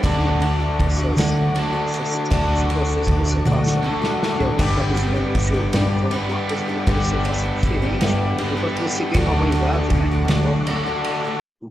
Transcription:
Already playing: tonewheel organ D5
0.01 fingered electric bass D2, twelve-string acoustic guitar D3 F#3 A3 D4, upright piano F#4 A4 D5, tonewheel organ A4 F#5 D6, kick, ride
0.05 twelve-string acoustic guitar F#4, overdriven electric guitar A4
0.40 twelve-string acoustic guitar F#3 A3 D4 F#4, ride
0.60 twelve-string acoustic guitar A3 D4 F#4
0.79 fingered electric bass D2, kick, ride
0.97 twelve-string acoustic guitar A3 D4 F#4
1.17 fingered electric bass D3, twelve-string acoustic guitar D3 F#3 A3 D4 F#4, upright piano F#4 A4 D5, snare, ride
1.55 overdriven electric guitar D3, twelve-string acoustic guitar F#3 A3 D4 F#4, ride
1.59 overdriven electric guitar A4
1.73 twelve-string acoustic guitar A3 D4 F#4
1.94 ride
2.12 twelve-string acoustic guitar A3 D4 F#4
2.30 fingered electric bass D2, twelve-string acoustic guitar D3 F#3 A3 D4 F#4, upright piano F#4 A4 D5, overdriven electric guitar A4, kick, ride
2.69 twelve-string acoustic guitar F#3 A3 D4 F#4, ride
2.88 twelve-string acoustic guitar A3 D4 F#4
3.07 fingered electric bass D2, kick, ride
3.26 twelve-string acoustic guitar A3 D4 F#4
3.45 fingered electric bass D3, twelve-string acoustic guitar D3 F#3 A3 D4 F#4, upright piano F#4 A4 D5, high tom
3.66 snare
3.82 overdriven electric guitar D3 A4, twelve-string acoustic guitar F#3 A3 D4 F#4
4.02 twelve-string acoustic guitar A3 D4 F#4, snare
4.23 snare
4.40 twelve-string acoustic guitar A3 D4 F#4, floor tom
4.59 fingered electric bass G1, twelve-string acoustic guitar G2 D3 G3 B3 D4 G4, upright piano G4 B4 D5, tonewheel organ B4 D5 G5, overdriven electric guitar B4, kick, crash
4.96 twelve-string acoustic guitar G3 B3 D4 G4, ride
5.14 twelve-string acoustic guitar G3 B3 D4 G4
5.35 fingered electric bass G1, kick, ride
5.54 twelve-string acoustic guitar G3 B3 D4 G4
5.73 twelve-string acoustic guitar G2 D3 G3 B3 D4 G4, fingered electric bass G2, upright piano G4 B4 D5, snare, ride
6.11 twelve-string acoustic guitar G3 B3 D4 G4, overdriven electric guitar B4, ride
6.29 twelve-string acoustic guitar G3 B3 D4 G4
6.49 ride
6.68 twelve-string acoustic guitar G3 B3 D4 G4
6.86 fingered electric bass G1, twelve-string acoustic guitar G2 D3 G3 B3 D4 G4, upright piano G4 B4 D5, tonewheel organ E6, kick, ride
6.90 overdriven electric guitar B4
7.24 twelve-string acoustic guitar G3 B3 D4 G4, ride
7.43 twelve-string acoustic guitar G3 B3 D4 G4
7.63 fingered electric bass G1, kick, ride
7.82 twelve-string acoustic guitar G3 B3 D4 G4
8.01 twelve-string acoustic guitar G2 D3 G3 B3 D4 G4, fingered electric bass G2, upright piano G4 B4 E5, snare, ride
8.38 twelve-string acoustic guitar G3 B3 D4 G4, ride
8.42 overdriven electric guitar B4
8.57 twelve-string acoustic guitar G3 B3 D4 G4
8.76 ride
8.95 twelve-string acoustic guitar G3 B3 D4 G4
9.14 fingered electric bass D2, twelve-string acoustic guitar D3 F#3 A3 D4 F#4, upright piano F#4 A4 D5, tonewheel organ A4 F#5 D6, kick, ride
9.18 overdriven electric guitar A4
9.52 twelve-string acoustic guitar F#3 A3 D4 F#4, ride
9.73 twelve-string acoustic guitar A3 D4 F#4
9.90 fingered electric bass D2, kick, ride
10.11 twelve-string acoustic guitar A3 D4 F#4
10.28 fingered electric bass D3, twelve-string acoustic guitar D3 F#3 A3 D4 F#4, upright piano F#4 A4 D5, snare, ride
10.65 overdriven electric guitar D3 A4, twelve-string acoustic guitar F#3 A3, ride
10.70 twelve-string acoustic guitar D4 F#4
10.86 twelve-string acoustic guitar A3 D4 F#4
11.04 ride
11.24 twelve-string acoustic guitar A3 D4 F#4

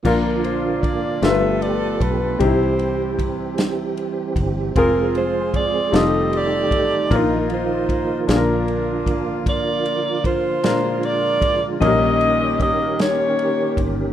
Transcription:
0.03 fingered electric bass A#1, grand piano A#2 D4 F4 A#4, tonewheel organ D3 F3 A#3 F4, saxophone section F4 A#4, kick, crash
0.07 saxophone section D4
0.44 saxophone section C5, ride
0.82 saxophone section D5, kick, ride
1.22 fingered electric bass G1, grand piano G2 A3 D4 F4 G4 A#4, tonewheel organ A3 B3 G4, saxophone section A4 B4 E5, snare, ride
1.30 grand piano B4
1.62 saxophone section D5, ride
2.01 fingered electric bass B1, saxophone section B4, kick, ride
2.39 fingered electric bass C2, grand piano C3 C4 D#4 G4, tonewheel organ E3 G3 C4, saxophone section E4 G4 C5, kick, ride
2.47 grand piano E4
2.79 ride
3.19 kick, ride
3.58 snare, ride
3.97 ride
4.36 fingered electric bass G1, kick, ride
4.75 fingered electric bass F1, tonewheel organ F3 G#3 G#4, grand piano C4 F4 G#4, saxophone section F4 A#4, kick, ride
5.15 saxophone section C5, ride
5.54 saxophone section D5, kick, ride
5.92 fingered electric bass F1, tonewheel organ D#3 A3 D#4 G4, grand piano G3 C4 D#4 F4 A4, saxophone section G4 A4, snare, ride
5.96 saxophone section D#5
6.33 saxophone section G4 A4 D5, ride
6.71 fingered electric bass A1, kick, ride
7.10 fingered electric bass A#1, grand piano A#2 D4 F4 A#4, tonewheel organ F3 A#3 F4, kick, ride
7.14 saxophone section D#4 F4 A#4, grand piano D#4
7.50 saxophone section D#4 F4 C5, ride
7.89 kick, ride
8.27 fingered electric bass A#1, grand piano A#2 D4 F4 G#4, tonewheel organ D3 F4, saxophone section D4, snare, ride
8.31 saxophone section F4 A#4
8.36 grand piano A#4
8.68 ride
9.06 fingered electric bass G#1, kick, ride
9.46 fingered electric bass A#1, saxophone section F4 A#4 D5, kick, ride
9.86 ride
10.24 saxophone section F4 C5, kick, ride
10.63 grand piano A#2 D4 F4 A#4, tonewheel organ G#3, snare, ride
11.03 saxophone section F4 A#4 D5, ride
11.42 kick, ride
11.80 fingered electric bass A#1, grand piano A#2 F3 A#3 C#4 D#4 A#4, tonewheel organ D#3 A#3 C#4 G4, saxophone section G4 D#5, kick, ride
11.87 grand piano G3
12.21 ride
12.60 saxophone section D#5, kick, ride
12.99 saxophone section G4 C#5, snare, ride
13.39 ride
13.77 fingered electric bass G1, kick, ride

